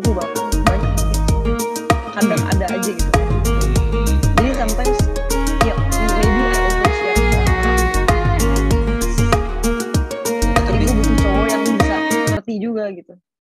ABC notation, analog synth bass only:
X:1
M:4/4
L:1/16
Q:"Swing 16ths" 1/4=97
K:Ebm
V:1 name="Analog synth bass" clef=bass
z3 G,,, A,,,6 z6 | z3 G,,, A,,,6 D,, E,,,4- E,,, | E,,,12 z2 B,,,2- | B,,,3 G,,, A,,,6 E,,,4- E,,, z |
z3 G,,, A,,,6 z6 |]